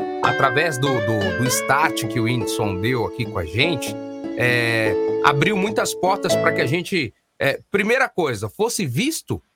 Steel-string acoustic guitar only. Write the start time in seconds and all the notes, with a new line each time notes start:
Already playing: D3 D4
0.00 F#4
0.23 D3
0.85 D3
1.22 A3
1.45 A2
1.83 E4
2.04 A2
2.41 A4
2.63 A2
3.25 A2
3.63 C#4
3.87 A2
4.24 E4
4.48 A2
4.86 A4
5.08 A2
5.68 A2
6.06 C#4
6.30 A2 E3 C#4 E4 A4